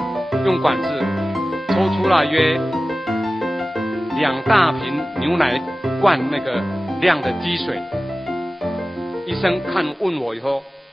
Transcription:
upright piano
Already playing: F3 B3 B5
0.15 D5
0.32 C3 E5
0.50 C6
0.67 E3 C4 C5
0.83 E5
1.00 G2 C5
1.17 E4
1.35 E3 C4 C6
1.52 C5
1.69 G2 E5
1.87 A#5
2.04 E3 C4 C5
2.20 E5
2.38 C3 C5
2.55 E4
2.73 E3 C4 A#5
2.89 C5
3.07 A2 F5
3.23 A5
3.41 F3 C4 C5
3.59 F5
3.75 A2 C5
3.93 F4
4.10 F3 C4 A5
4.28 C5
4.46 C3 F5
4.62 A5
4.81 F3 C4 C5
4.98 F5
5.16 F2 C5
5.33 F4
5.50 F3 C4 A5
5.67 C5
5.84 C3 E5
6.01 G5
6.19 E3 C4 C5
6.36 E5
6.54 G2 C5
6.71 E4
6.88 E3 C4 G5
7.05 C5
7.23 F2 A3 G5
7.40 A5
7.58 F3 C4 F4
7.75 F5
7.92 C2 D5
8.09 E5
8.26 F3 C4 F4 F5
8.61 F2 A3 D5
8.78 C5
8.96 F3 C4 F4
9.13 A#4
9.30 C2 A4
9.48 D5
9.65 F3 C4 F4 C5

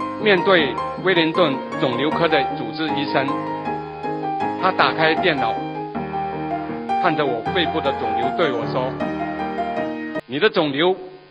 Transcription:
upright piano
Already playing: G#2 C4
0.00 C5 C6
0.20 D#3 G#3 C4
0.38 A#4 A#5
0.59 D#2
0.78 C5 C6
0.97 D#3 G#3 C4
1.16 A#4 A#5
1.34 A#2 C5 C6
1.53 A#4 A#5
1.72 D#3 C#4 D#4 C#5 C#6
1.93 C5 C6
2.12 D#2 A#4 A#5
2.30 G4 G5
2.50 D#3 C#4 D#4
2.88 G#2 C4 G#4 G#5
3.08 A#4 A#5
3.28 D#3 C4 D#4 C5 C6
3.47 A#4 A#5
3.65 D#2 G#4 G#5
4.03 D#3 C4 D#4 G#4 G#5
4.23 G4 G5
4.40 G#2 C4 G#4 G#5
4.59 A#4 A#5
4.79 D#3 C4 D#4 G#4 G#5
4.98 G4 G5
5.17 D#2 F4 F5
5.38 G4 G5
5.56 D#3 C4 D#4
5.75 G#4 G#5
5.95 D#2 G3
6.13 G4 G5
6.32 D#3 A#3 D#4
6.51 F4 F5
6.69 A#2
6.89 G4 G5
7.08 D#3 A#3 D#4
7.26 F4 F5
7.46 F2 G4 G5
7.65 F4 F5
7.85 G#3 A#3 G#4 G#5
8.03 G4 G5
8.22 A#2 F4 F5
8.42 D4 D5
8.61 D1 D2
9.00 D#2 G3 D#4 D#5
9.20 F4 F5
9.39 G3 A#3 G4 G5
9.58 F4 F5
9.76 A#2 D#4 D#5
10.15 G3 A#3 D#4 D#5

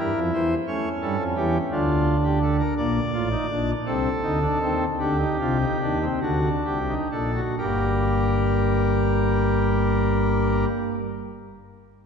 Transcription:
pipe organ
Already playing: E4
0.00 G2 G3 A#4
0.16 F2 F3
0.34 E2 E3 C5
0.67 A3 C#4 C#5
1.02 G2 G3 A4
1.19 F2 F3
1.36 E2 E3 G4
1.71 D2 D3 D4 F4
2.24 G4
2.42 A4
2.60 A#4
2.77 A#1 A#2 A#3 D5
3.13 A1 A2 F4
3.31 D#4
3.50 A#1 A#2 D4
3.86 C2 C3 C4 A4
4.23 D2 D3 D#4
4.42 D4
4.61 D#2 D#3 C4
5.00 D2 D3 D4 G4
5.20 D#4
5.40 C2 C3 F4
5.60 D#4
5.81 D#2 D#3 D4
6.01 C4
6.21 D2 D3 D4 F#4
6.66 C2 C3 G4
6.88 D#4
7.11 A#1 A#2 D4 A4
7.35 F#4
7.58 G1 G2 G3 A#3 G4 A#4

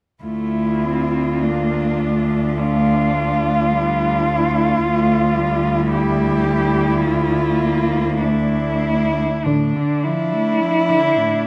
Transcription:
cello
0.23 D2 A3 E4 F4
0.84 C4
1.42 A#3 D4
2.00 A3
2.58 D4 F4
3.72 G3 D4
4.29 A3
4.85 D2 A3 F4
5.41 G3
5.94 E4 G4
7.02 A3 F4
7.61 A#3
8.20 A3 D4 E4
9.44 A2 D3 D4
9.76 D3
10.03 F3 E4
10.33 A3
10.61 F3
10.89 D3
11.17 A2

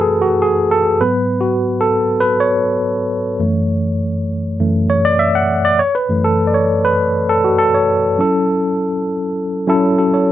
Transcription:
tine electric piano
Already playing: F#2 E3 A3 F#4 A4 B4
0.00 G#4
0.21 F#4
0.42 G#4
0.71 A4
1.00 G#2 F#3 B3 B4
1.41 F#4
1.81 A4
2.20 B4
2.40 C#5
3.39 F#2 E3 A3
4.59 F#2 E3 A3
4.90 C#5
5.05 D5
5.19 E5
5.35 F#5
5.65 D5
5.79 C#5
5.95 B4
6.08 F#2 E3 A3
6.24 A4
6.47 D5
6.54 C#5
6.85 B4
7.29 A4
7.44 F#4
7.58 A4
7.74 C#5
8.17 F#3 C#4 E4 A4
9.67 F#3 C#4 E4 A4
9.99 F#4 A4
10.14 A4 C#5

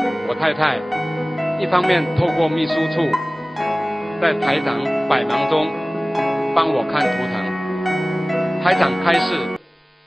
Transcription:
grand piano
0.00 G#2 A#4 B4 F#5
0.25 B3
0.72 B3
0.92 D#3 F#5
1.17 B3
1.38 E5
1.62 B3
1.83 D#3 F#5
1.88 B4 A#5
2.06 B3
2.28 D#4 F#5
2.51 B3
2.70 D#3 D#5
2.94 B3
3.13 D#4 B5
3.36 B3
3.56 G#2 C#5 G#5
3.61 E5
3.80 G#3
4.01 E3
4.21 G#3
4.42 C#3 F#5
4.65 G#3
4.85 E5
5.09 G#3
5.30 C#5 E5 G#5
5.52 G#3
5.73 E3
5.94 G#3
6.15 C#3 C#5 E5 G#5
6.38 G#3
6.59 E4
6.81 G#3
7.00 F#2 D#5 F#5
7.04 B4
7.26 F#3
7.47 F#4
7.69 F#3
7.86 D#3 F#5
8.11 F#3
8.29 B3 E5
8.55 F#3
8.71 A#4 C#5 F#5
8.75 F#2
8.96 F#3
9.14 A#4 C#5 F#5
9.18 A#3
9.38 F#3

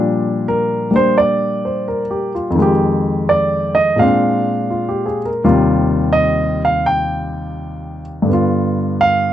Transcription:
grand piano
Already playing: A#2 F3 G3 D4
0.48 A#4
0.91 G3 A#3 D4
0.96 C5
1.18 D5
1.65 C5
1.88 A#4
2.11 G4
2.35 F4
2.50 F2
2.55 D#3 G#3
2.62 G4
3.29 D5
3.75 D#5
3.96 A#2 G#3 C4 F5
4.01 D4
4.70 F4
4.89 G4
5.06 G#4
5.25 A#4
5.44 D#2 C3 G3 F4
6.13 D#5
6.65 F5
6.86 G5
8.22 G2 D3
8.29 B3 F4
9.01 F5

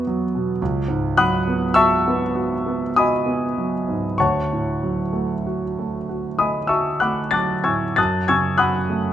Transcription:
grand piano
Already playing: E2 B3 F#4
0.07 F#3
0.35 B2
0.62 C#2
0.88 G#2
1.17 F#3 F#5 B5 D#6 F#6
1.47 B3
1.74 F#4 E5 A5 C#6 E6
2.08 B3
2.35 F#4
2.66 B3
2.96 F#4 D#5 G#5 B5 D#6
3.26 B3
3.58 F#3
3.88 G#2
4.18 D2 C#5 F#5 A5 C#6
4.52 A2
4.83 F#3
5.13 A3
5.47 F#4
5.79 A3
6.09 F#4
6.39 A3 D#5 G#5 B5 D#6
6.67 F#4 E5 A5 C#6 E6
7.00 A3 F#5 B5 D6 F#6
7.31 F#3 A5 D6 F#6 A6
7.64 A2 G#5 C#6 E6 G#6
7.96 F#2 A5 D#6 F#6 A6
8.28 C#3 G#5 C#6 E6 G#6
8.58 F#3 F#5 B5 D#6 F#6
8.90 A3

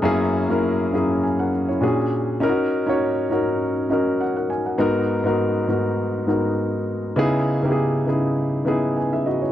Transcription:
grand piano
Already playing: B3
0.02 F#2 A#3 C#4 E4 G#4
0.48 F#2 A#3 C#4 E4 A#4
0.92 F#2 A#3 C#4 E4 G#4
1.24 G#5
1.39 A#4 F#5
1.69 E4 C#5
1.81 A#2 C#4 D4 F#4 G#4
2.40 C#4 D#4 E4 A#4
2.49 F#4
2.86 C#4 D#4 F#4 C#5
3.30 C#4 D#4 F#4 A#4
3.90 C#4 D#4 F#4 A#4 D#5
4.21 F#5
4.36 A#4 F#5
4.50 G#5
4.66 A#4 F#5
4.78 G#2 B3 D#4 F#4 A#4
5.24 G#2 B3 D#4 F#4 A#4
5.67 G#2 B3 D#4 F#4 A#4
6.27 G#2 B3 D#4 F#4 A#4
7.16 C#3 B3 D#4 E4 G#4
7.62 C#3 B3 D#4 E4 G4
7.72 G#4
8.06 C#3 B3 D#4 E4 G#4
8.65 C#3 B3 D#4 E4 G#4
8.97 B4 G#5
9.13 G#4 E5
9.26 F#4 D#5
9.42 E4 C#5

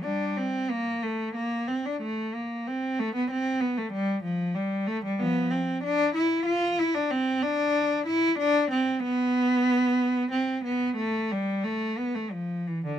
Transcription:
cello
0.03 G3 D4
0.37 C4
0.70 A#3
1.03 A3
1.35 A#3
1.68 C4
1.86 D4
2.02 A3
2.34 A#3
2.67 C4
2.99 A3
3.15 B3
3.31 C4
3.61 B3
3.78 A3
3.93 G3
4.24 F3
4.55 G3
4.87 A3
5.04 G3
5.19 F3 B3
5.51 C4
5.84 D4
6.15 E4
6.46 F4
6.79 E4
6.95 D4
7.11 C4
7.42 D4
8.07 E4
8.39 D4
8.71 C4
9.03 B3
10.31 C4
10.65 B3
10.97 A3
11.31 G3
11.64 A3
11.99 B3
12.15 A3
12.32 F3
12.67 E3
12.86 D3

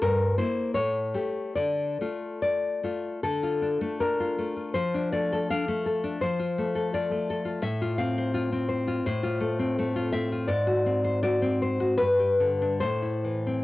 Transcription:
nylon-string guitar
0.02 G2 A#4
0.38 A#3 E4 C5
0.74 A2 C#5
1.14 A3 G4
1.56 D3 D5
2.01 A3 F4
2.42 D5
2.83 A3 F4
3.23 D3 A4
3.43 F4
3.62 D4
3.81 A3
4.00 D4 A#4
4.20 F4
4.39 A3
4.57 F4
4.74 F3 C5
4.94 D4
5.13 A3 D5
5.33 A4
5.51 D4 F5
5.68 A3
5.86 A4
6.04 D4
6.21 F3 C5
6.39 F4
6.58 A3
6.75 A4
6.94 F4 D5
7.11 A3
7.30 A4
7.45 F4
7.62 A2 E5
7.81 F4
7.98 C4 F5
8.18 C5
8.34 F4
8.52 C4
8.69 C5
8.88 F4
9.06 A2 C5
9.23 F4
9.41 A3
9.59 C4
9.79 A3
9.96 F4
10.13 C4 E5
10.32 F4
10.48 G#2 D5
10.67 F#4
10.86 C4
11.04 C5
11.23 F#4 D5
11.42 C4
11.62 C5
11.80 F#4
11.98 G2 B4
12.19 G4
12.40 D3
12.62 D4
12.80 A2 C5
13.02 E4
13.24 E3
13.47 C4

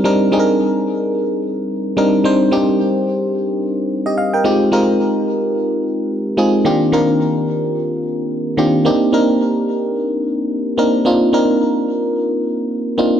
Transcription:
fm electric piano
0.04 G3 C4 D4 D#4 A#4
0.32 G3 C4 D4 D#4 G#4
0.39 A#4
1.97 G3 C4 D4 D#4 A#4
2.24 G3 C4 D4 D#4 C5
2.51 G3 C4 D4 D#4 G4
4.06 G4 D#5
4.18 F5
4.34 A#4 G5
4.44 G#3 C4 D#4 F4 G4
4.72 G#3 C4 D#4 F4 A#4
6.37 G#3 C4 D#4 F4 G#4
6.65 D#3 A#3 C4 D4 F4 G4
6.92 D#3 A#3 C4 D4 F4 A#4
8.57 D#3 A#3 C4 D4 F4 G4
8.85 A#3 C4 D4 D#4 G4
9.13 A#3 C4 D4 D#4 A#4
10.78 A#3 C4 D4 D#4 A#4
11.05 A#3 C4 D4 D#4 F4
11.33 A#3 C4 D4 D#4 A#4
12.98 A#3 C4 D4 D#4 F4

